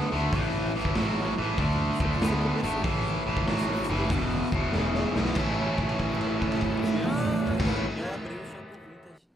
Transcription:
0.12 D2 D3 A3
0.33 A1 A2 E3, kick, open hi-hat
0.76 A2 E3
0.85 kick
0.95 A1 A2 F#3, snare, open hi-hat
1.38 A1 A2 E3
1.58 D2 D3 A3, kick, open hi-hat
2.00 D2 D3 A3, kick
2.21 D2 D3 B3, snare, open hi-hat
2.63 G#1 D3 A3
2.83 A1 A2 E3, kick, open hi-hat
3.26 A1 A2 E3
3.37 kick
3.47 A1 A2 F#3, snare, open hi-hat
3.89 F#1 A2 E3
4.10 E1 E2 B2, kick, open hi-hat
4.52 E1 E2 B2, kick
4.72 E1 E2 C#3, snare
4.94 snare
5.14 B1 E2 B2, snare
5.25 snare
5.35 A1 A2 E3 A3 C#4 E4, kick, crash
5.78 kick, crash
5.89 crash
5.99 kick, crash
6.21 crash
6.42 kick, crash
6.52 crash
6.61 kick, crash
6.84 snare
7.04 high tom
7.15 mid tom
7.25 mid tom
7.47 floor tom
7.59 A1 A2 E3 A3 C#4, kick, snare, crash
7.63 E4

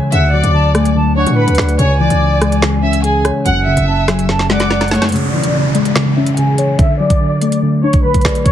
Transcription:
Already playing: C#3 E3 G#3 C#4 C#5
0.12 D2 D3 E5 F#5 E6, closed hi-hat
0.33 F#3 D5 D6
0.44 D2, closed hi-hat
0.54 D3 A5
0.75 A3 G#5, cross-stick, closed hi-hat
0.85 C#2, closed hi-hat
0.96 D3 A5
1.06 D2
1.16 D4 C#5 F#5 C#6
1.26 A2, closed hi-hat
1.37 D3 B4 B5
1.48 D2, closed hi-hat
1.55 D2 D5, cross-stick, snare, closed hi-hat
1.59 finger snap, closed hi-hat
1.69 closed hi-hat
1.79 C#2 C#3 C#5 G#5 C#6, closed hi-hat
2.00 E3 D5 D6
2.10 C#2, closed hi-hat
2.21 C#3
2.41 G#3, cross-stick, closed hi-hat
2.52 closed hi-hat
2.62 C#3, finger snap, snare
2.83 C#4 E5 E6
2.93 closed hi-hat
3.04 C#3 G#4 G#5, closed hi-hat
3.25 C#5, cross-stick, closed hi-hat
3.46 F#1 F#2 F#5 F#6, closed hi-hat
3.67 C#3 E5 E6
3.77 F#1, closed hi-hat
3.87 F#2 A5
4.08 F#3 G#5, cross-stick, snare, closed hi-hat
4.19 closed hi-hat
4.29 F#2 A5, snare
4.39 snare
4.50 G#3 D5 F#5 D6, snare
4.60 snare, closed hi-hat
4.70 F#2, snare
4.81 snare, closed hi-hat
4.88 A3 C#5, snare, closed hi-hat, open hi-hat
4.93 C#6, closed hi-hat
5.02 snare, closed hi-hat
5.09 closed hi-hat
5.12 C#3 C#5 C#6, closed hi-hat, downlifter
5.16 closed hi-hat
5.33 E3 D5 D6
5.44 closed hi-hat
5.54 C#3
5.75 G#3, closed hi-hat
5.85 closed hi-hat
5.95 C#3, finger snap, snare
6.16 C#4 E5 E6
6.26 closed hi-hat
6.37 C#3 G#4 G#5, closed hi-hat
6.58 C#5, closed hi-hat
6.79 D3 E5 E6, kick, closed hi-hat
7.00 F#3 D5 D6
7.10 kick, closed hi-hat
7.20 D3
7.41 A3, closed hi-hat
7.52 closed hi-hat
7.62 D3
7.83 D4 C#5 C#6
7.93 kick, closed hi-hat
8.04 D3 B4 B5
8.14 kick, closed hi-hat
8.21 D5, kick, snare, closed hi-hat
8.26 finger snap, closed hi-hat
8.35 closed hi-hat
8.45 C#3 C#5 C#6, kick, closed hi-hat

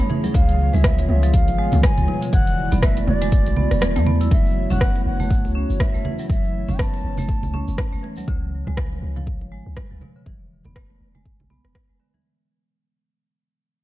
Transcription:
Already playing: A3 E4 G#4 C#5
0.09 E3, muted conga, low conga
0.24 F#3, closed hi-hat, high conga, shaker
0.34 C#2 C#3 B3 F4 F5, kick, closed hi-hat, muted conga, high conga, shaker
0.49 closed hi-hat, shaker
0.73 C#2 G#3 E5, muted conga, high conga, shaker
0.84 F3, kick, cross-stick, closed hi-hat, shaker
0.98 closed hi-hat, muted conga, shaker
1.09 C#2 E5, mid tom
1.23 F3, closed hi-hat, muted conga, shaker
1.34 F5, kick, closed hi-hat, shaker
1.48 G#1, closed hi-hat, muted conga, shaker
1.58 G#3
1.72 C#2, closed hi-hat, mid tom, low conga, shaker
1.83 G#5, kick, cross-stick, closed hi-hat, muted conga, high conga, shaker
1.97 C#2 F3, closed hi-hat, low conga, shaker
2.08 B2, muted conga, high conga
2.22 C#3, closed hi-hat, shaker
2.32 E1 E3 E4 F#4 D5 F#5, kick, closed hi-hat, muted conga, high conga, shaker
2.47 closed hi-hat, shaker
2.72 E1 B3, closed hi-hat, muted conga, high conga, shaker
2.82 A3 E5, kick, cross-stick, closed hi-hat, shaker
2.96 closed hi-hat, muted conga, shaker
3.07 E1 D5, mid tom, low conga
3.21 G#3, closed hi-hat, muted conga, shaker
3.32 kick, closed hi-hat, shaker
3.46 B1, closed hi-hat, muted conga, shaker
3.56 B3, low conga
3.71 E1, cross-stick, closed hi-hat, shaker
3.81 E3, cross-stick, closed hi-hat, muted conga, high conga, shaker
3.96 E2 A3, closed hi-hat, mid tom, shaker
4.06 B3, muted conga, low conga
4.21 E4, closed hi-hat, high conga, shaker
4.31 F#1 F#3 A3 E4 F#4 C#5 E5, kick, muted conga, high conga, shaker
4.46 shaker
4.70 F#1 C#4 F#5, muted conga, high conga, low conga, shaker
4.81 B3, kick, cross-stick, shaker
4.95 muted conga, shaker
5.06 F#1 F#5
5.20 A3, muted conga, low conga, shaker
5.31 kick, shaker
5.45 C#2, muted conga, shaker
5.55 C#4
5.70 F#1, shaker
5.80 E5, kick, cross-stick, muted conga, high conga, shaker
5.94 F#1 A3, shaker
6.05 E3, muted conga, high conga, low conga
6.19 F#3, shaker
6.29 F#1 F#3 G#3 E5, kick, muted conga, high conga, shaker
6.43 shaker
6.69 F#1 C#4, muted conga, high conga, low conga, shaker
6.79 B3 A5, kick, cross-stick, shaker
6.94 muted conga, shaker
7.04 F#1
7.18 A3, muted conga, low conga, shaker
7.29 kick, shaker
7.43 C#2, muted conga, low conga, shaker
7.53 C#4, high conga, low conga
7.68 F#1, shaker
7.78 kick, cross-stick, muted conga, high conga, shaker
7.92 F#1 A3, shaker
8.03 E3, muted conga
8.16 F#3, high conga, shaker
8.28 C#2 C#3 B3 F4 C#5, kick, muted conga, high conga
8.67 C#2 G#3, muted conga, high conga, low conga
8.77 F3, kick, cross-stick
8.93 muted conga
9.02 C#2
9.16 F3, muted conga, low conga
9.27 kick
9.41 G#1, muted conga
9.52 G#3
9.66 C#2
9.76 kick, cross-stick, muted conga, high conga
9.91 C#2 F3
10.01 B2, muted conga, high conga, low conga
10.16 C#3
10.26 E1 E3 E4 F#4 D5, kick, muted conga, high conga
10.65 E1 B3, muted conga, high conga, low conga
10.76 A3, kick, cross-stick
10.90 muted conga
11.01 E1
11.15 G#3, muted conga, low conga
11.25 kick
11.40 B1, muted conga, low conga
11.50 B3, high conga, low conga
11.64 E1, cross-stick
11.75 kick, cross-stick, muted conga, high conga
11.89 E1 G#3
12.00 D3, muted conga
12.14 E3, high conga

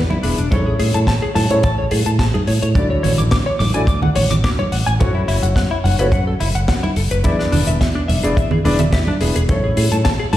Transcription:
Already playing: E2
0.10 E4, high conga
0.23 E1 B3 D4 E4 G#4 E5, open hi-hat
0.38 E1 D4, closed hi-hat
0.51 A1 A3 C#4 E4 A4 C#5, kick, closed hi-hat, high conga
0.66 G#4
0.79 A2 G#4, open hi-hat
0.94 A2 A5, closed hi-hat, high conga
1.07 A1 A5, kick, snare, closed hi-hat
1.22 G#4
1.35 A2 A5, open hi-hat, high conga
1.50 A2 A3 C#4 E4 G#4 C#5, closed hi-hat
1.63 A1 A5, kick, closed hi-hat
1.78 C#5
1.91 A2 G#4, open hi-hat, high conga
2.06 A2 A5, closed hi-hat
2.19 A1 A5, kick, snare, closed hi-hat
2.34 G#4, high conga
2.47 A2 C#5, open hi-hat
2.62 A2 C#5, closed hi-hat
2.75 D2 A3 D4 E4 F#4 D5, kick, closed hi-hat, high conga
2.90 C#5
3.03 A1 C#5, open hi-hat, low conga
3.18 A1 D6, closed hi-hat, high conga
3.31 D2 D6, kick, snare, closed hi-hat
3.46 C#5
3.59 A1 D6, open hi-hat, high conga
3.74 A1 A3 D4 E4 F#4 D5 G#5, closed hi-hat
3.87 D2 D6, kick, closed hi-hat
4.02 F#5, low conga
4.16 A1 C#5, open hi-hat, high conga
4.30 A1 D6, closed hi-hat, low conga
4.44 D2 D6, kick, snare, closed hi-hat
4.59 C#5, high conga
4.72 A1 F#5, open hi-hat
4.87 A1 G#5, closed hi-hat
4.99 F#2 A3 C#4 E4 F#4 C#5, kick, closed hi-hat, high conga
5.15 E4
5.28 F#1 E4, open hi-hat
5.43 F#1 F#5, closed hi-hat, high conga
5.56 F#2 F#5, kick, snare, closed hi-hat
5.71 E4
5.84 F#1 F#5, open hi-hat, high conga
5.99 F#1 A3 C#4 E4 F#4 B4 C#5, closed hi-hat
6.12 F#2 F#5, kick, closed hi-hat
6.27 A4
6.40 F#1 E4, open hi-hat, high conga
6.55 F#1 F#5, closed hi-hat
6.68 F#2 F#5, kick, snare, closed hi-hat
6.83 E4, high conga
6.96 F#1 A4, open hi-hat
7.11 F#1 B4, closed hi-hat
7.24 E2 B3 D4 E4 G#4 D5, kick, closed hi-hat, high conga
7.39 D4, snare
7.52 E1 D4, open hi-hat, low conga
7.67 E1 E5, closed hi-hat, high conga
7.81 E2 E5, kick, snare, closed hi-hat
7.95 D4
8.08 E1 E5, open hi-hat, high conga
8.23 E1 B3 D4 E4 G#4 D5, closed hi-hat
8.37 E2 E5, kick, closed hi-hat
8.51 G#4, low conga
8.64 E1 B3 D4 E4 G#4 D5, open hi-hat, high conga
8.79 E1 E5, closed hi-hat, low conga
8.93 E2 E5, kick, snare, closed hi-hat
9.07 D4, high conga
9.20 E1 B3 D4 E4 G#4 E5, open hi-hat
9.36 E1 G#4, closed hi-hat
9.48 A1 A3 C#4 E4 A4 C#5, kick, closed hi-hat, high conga
9.64 G#4
9.77 A2 G#4, open hi-hat
9.92 A2 A5, closed hi-hat, high conga
10.05 A1 A5, kick, snare, closed hi-hat
10.19 G#4
10.33 A2 A5, open hi-hat, high conga

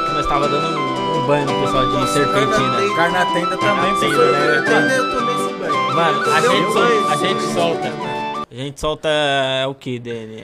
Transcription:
Already playing: E6
0.08 E3 G3 C4 E4
0.18 G3 C4 E4
0.25 D6
0.34 G3 C4 E4
0.42 E2 B2 E3 G3 B3 E4 E6
0.60 E3 G3 B3 E4
0.69 E3 G3 B3 E4
0.76 C6
0.87 E3 G3 B3 E4
0.94 E2 B2 E3 G3 B3 E4 B5
1.14 E3 G3 B3 E4
1.23 E3 G3 B3 E4
1.29 A5
1.40 E3 G3 B3 E4
1.46 G2 D3 G3 B3 D4 G4 B5 D6
1.65 G3 B3 E6
1.69 D4 G4 D6
1.75 G3 B3 D4 G4
1.92 G3 B3 D4 G4
2.00 G2 D3 G3 B3 D4 G4 E6
2.20 G3 B3 D4 G4
2.29 G3 B3 D4 G4
2.36 D6
2.47 G3 B3 D4 G4
2.54 C3 G3 C4 E4 G4 E6
2.73 G3 C4 E4 G4
2.81 C4 E4 G4
2.89 C6
2.99 C4 E4 G4
3.07 C3 G3 B5
3.11 C4 E4 G4
3.28 G3 C4 E4 G4
3.36 C4 E4 G4
3.43 E6
3.51 C4 E4 G4
3.58 C3 G3 C4 C6
3.62 E4 G4
3.76 G3 C4 D6
3.81 E4 G4
3.87 C4 E4 G4
4.05 C4 E4 G4
4.10 C3 G3 E6 F#6
4.15 C4 E4 G4
4.33 G3 C4 E4 G4
4.42 C4 E4 G4
4.48 F#6
4.58 C4 E4 G4
4.63 G2 D3 G3 B3 A6
4.67 D4 G4 G6
4.85 G3 B3 D4 G4
4.94 G3 B3 D4 G4
4.99 E6
5.10 G3 B3 D4 G4
5.17 G2 D3 G3 B3 D4 G4 D6 E6
5.36 G3 B3 D4 G4
5.46 G3 B3 D4 G4
5.62 G3 B3 D4 G4
5.69 C3 E3 D6
5.73 G3 C4 G4 C6
5.89 E3 G3 C4 G4 E6
5.93 D6
5.98 G3 C4 G4
6.14 G3 C4 G4
6.21 C3 E3 E6 F#6
6.25 G3 C4 G4
6.40 E3 C6
6.44 G3 C4 G4
6.51 G3 C4 G4
6.68 G3 C4 G4
6.75 D3 A3 D4 F#4 D6
6.94 D3 A3 D4 F#4
7.03 A3 D4 F#4
7.20 A3 D4 F#4
7.28 D3 A3 D4 F#4
7.47 D3 A3 D4 F#4
7.56 A3 D4 F#4
7.73 A3 D4 F#4
7.81 D3 A3 D4 F#4 F#5
8.00 D3 A3 D4 F#4 B5
8.04 A5
8.17 D3 A3 D4 F#4
8.34 D3 A3 D4 F#4 D6

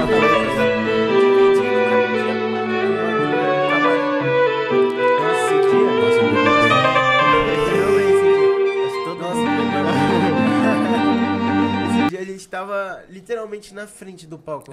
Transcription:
Already playing: E4
0.07 A2 A4 E5
0.22 D5
0.33 C#5
0.57 E4 B4
0.85 A4
1.09 B2 G4 D5
1.36 G4
1.61 A2 F#4 B4 D5
2.13 A4 D5
2.27 E5
2.55 F#5
2.67 F#4 D5
2.81 G4 E5
2.92 A4
3.08 D5
3.17 D3 F#4
3.32 B4
3.44 C#5
3.69 D4 D5 F#5
3.84 B4
3.96 C#5
4.20 C#3 E4 B4 E5
4.46 A4
4.70 B2 G4
4.97 B4
5.21 F#4 A4 D5
5.47 G4
5.70 B2 E4 G4 G5
5.86 A4
5.97 A#4
6.20 A#2 D4 G5
6.36 C5
6.46 D5
6.70 C3 C4 D#5 A5
6.84 C5
6.95 D5
7.19 D3 A3 C5 C6
7.33 A#4
7.46 A4
7.71 G2 A#3 G4
8.26 A#5
8.37 C6
8.66 D6
8.78 A#5
8.94 C6
9.22 A#5
9.32 G2 A#3 A#4 A#5
9.45 D4 G4 G5
9.57 A#3 A#4 A#5
9.69 D4 G4 G5
9.83 A#3 A#4 A#5
9.95 D4 G4 G5
10.06 A#3 A#4 A#5
10.20 D4 G4 G5
10.32 A2 C4 C5 A5
10.45 D4 D5 F#5
10.57 C4 C5 A5
10.70 D4 D5
10.74 F#5
10.83 G2 A#3 A#4 A#5
10.96 D4 G4 G5
11.09 A#3 A#4 A#5
11.20 D4 G4
11.25 G5
11.33 A#3 A#4
11.38 A#5
11.47 D4 G4 G5
11.59 A#3 A#4 A#5
11.73 D4 G4 G5
11.86 A#3 A#4 A#5
11.98 D4 G4 G5

